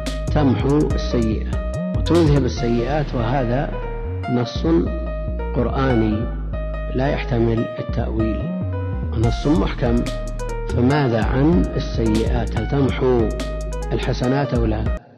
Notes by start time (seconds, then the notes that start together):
Already playing: G#1
0.06 D#5, finger snap, snare, closed hi-hat
0.27 G#2, kick, closed hi-hat
0.38 B4
0.49 G#4
0.60 G#1, kick
0.70 closed hi-hat
0.81 closed hi-hat
0.90 B1 D#5, kick, closed hi-hat
1.11 D5
1.22 closed hi-hat
1.32 B1
1.53 B1 D#5, kick, cross-stick, closed hi-hat
1.73 F#3 D#5, closed hi-hat
1.95 F#2, kick
2.06 B4, closed hi-hat
2.15 finger snap, snare
2.26 B1, kick, closed hi-hat
2.36 D#2, cross-stick, closed hi-hat
2.57 D#1 F5, downlifter
2.78 D5
2.89 D#1
3.10 F1
3.19 D#1 D#5
3.40 D#5
3.73 B4
3.82 A#4
4.03 F#2
4.23 F5
4.44 D5
4.55 A#1
4.65 A#1
4.86 A#1 D#5
5.06 G#1 D#5
5.28 A#1
5.39 A#4
5.60 A#1
5.70 A#1
5.90 G#1 F#5
6.11 G#2 D5
6.22 G#1
6.53 G#1 D#5
6.74 D#5
7.05 B4
7.15 G#4
7.57 D#5, swell
7.78 D5
7.89 A#1
7.99 B1
8.19 B1 D#5
8.40 F#3 D#5
8.61 F#2
8.73 B4
8.93 B1
9.03 D#2
9.24 D#1 F5, kick, closed hi-hat, crash
9.45 D5
9.56 D#1, kick, closed hi-hat
9.76 F1
9.86 D#1 D#5, kick
9.97 closed hi-hat
10.06 D#5, finger snap, snare
10.27 closed hi-hat
10.39 B4, closed hi-hat
10.49 A#4, closed hi-hat
10.69 F#2, cross-stick, closed hi-hat
10.90 F5, closed hi-hat
11.11 D5
11.22 A#1, kick, closed hi-hat
11.32 A#1
11.53 A#1 D#5, kick
11.64 closed hi-hat
11.73 G#1 D#5
11.94 A#1
12.06 A#4, closed hi-hat
12.15 finger snap, snare
12.26 A#1, kick, closed hi-hat
12.36 A#1, cross-stick
12.47 closed hi-hat
12.57 G#1 F#5, kick, closed hi-hat
12.78 G#2 D5
12.89 G#1, kick, closed hi-hat
13.19 G#1 D#5, kick
13.31 closed hi-hat
13.40 D#5, finger snap, snare
13.61 closed hi-hat
13.72 B4, closed hi-hat
13.82 G#4, closed hi-hat
14.03 cross-stick, closed hi-hat
14.24 D#5, closed hi-hat
14.44 D5
14.55 A#1, kick, closed hi-hat
14.65 B1
14.86 B1 D#5, kick, cross-stick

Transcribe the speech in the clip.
تمحو السيئات وتذهب السيئات وهذا نص قرآني لا يحتمل التأويل ونص محكم فماذا عن السيئات؟ هل تمحو الحسنات أو لا؟